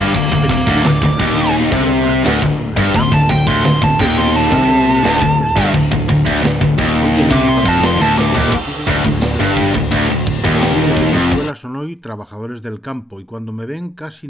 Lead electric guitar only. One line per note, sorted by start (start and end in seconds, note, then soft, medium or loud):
0.00 0.13 F5 medium
0.00 0.14 D6 medium
0.16 0.48 F5 medium
0.16 0.50 D6 medium
0.50 0.82 F5 medium
0.50 0.84 D6 loud
0.87 1.54 D6 loud
2.96 3.12 C6 loud
3.14 3.30 A5 loud
3.30 3.47 G5 loud
3.47 3.64 C6 medium
3.65 3.84 C6 loud
3.84 4.00 A5 medium
4.00 4.17 G5 loud
4.18 4.36 C6 medium
4.36 5.71 A5 loud
7.33 7.49 D6 medium
7.49 7.68 C6 loud
7.68 7.84 A5 medium
7.86 8.02 C6 medium
8.02 8.18 A5 medium
8.18 8.52 D6 loud